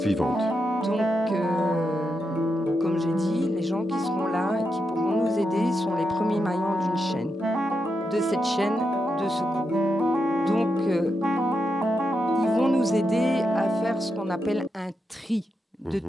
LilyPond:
<<
  \new Staff \with { instrumentName = "Kalimba" } { \time 12/8 \key a \mixolydian \tempo 4. = 131 << { d''8 r8 fis''4. r8 b'4. fis''4. | r4 cis''4. b'8 fis'4. cis''4. | r4 fis''4. e''8 a'4. e''4. | r4 d''4. cis''8 fis'4. cis''4. |
r4 fis''4. e''8 b'4. fis''4. | r4 cis''4. b'8 fis'4. cis''4. | r4 fis''4. e''8 a'4. e''4. | r4 d''4. cis''8 fis'4. cis''4. | } \\ { a4 r8 a'4 a'8 r4 b4 d''4 | e4 r8 e'4 e'8 r4 fis4 a'4 | a4 r8 a'4 a'4 r8 e'4 cis''4 | fis4 r8 fis'4 fis'4 r8 cis'4 a'4 |
a4 r8 a'4 a'8 r4 b4 d''4 | e4 r8 e'4 e'8 r4 fis4 a'4 | a4 r8 a'4 a'4 r8 e'4 cis''4 | fis4 r8 fis'4 fis'4 r8 cis'4 a'4 | } >> }
  \new Staff \with { instrumentName = "Kalimba" } { \time 12/8 \key a \mixolydian << { cis''4 r1 r4 | r1. | r1. | r1. |
r4 b'4. r8 cis''4 fis''8 e''4 fis''8~ | fis''4 fis'4. r8 g'4 cis''8 b'4 cis''8~ | cis''4 b'4. r8 cis''4 e''8 d''4 e''8~ | e''4 g'4. r8 a'4 cis''8 b'4 cis''8 | } \\ { r1. | r1. | r1. | r1. |
r8 a4 r8 e'4 r8 b4 r8 fis'4 | r8 e4 r8 b4 r8 fis4 r8 cis'4 | r8 a4 r8 e'4 r8 cis''4 r8 e'4 | r8 fis4 r8 cis'4 r8 a'4 r8 cis'4 | } >> }
  \new Staff \with { instrumentName = "Bass clarinet" } { \time 12/8 \key a \mixolydian r8 b8 a8 b4 g8 a4 g8 fis4 e8~ | e4 e4. d8 e2~ e8 r8 | r8 cis'8 b8 cis'4 a8 b4 b8 a4 fis8~ | fis4 fis4. e8 fis2~ fis8 r8 |
a8 cis'8 cis'8 e'4 e'8 b4 cis'8 b4 cis'8 | b4 b8 g4 b8 cis'2~ cis'8 r8 | r8 cis'8 b8 cis'4 a8 cis'8 b4 a8 g4 | a1~ a4 r4 | }
>>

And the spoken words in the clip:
Vivantes. Donc, euh, comme j'ai dit, les gens qui seront là, qui pourront nous aider, sont les premiers maillons d'une chaîne, de cette chaîne de secours. Donc, euh, ils vont nous aider à faire ce qu'on appelle un tri de mhm.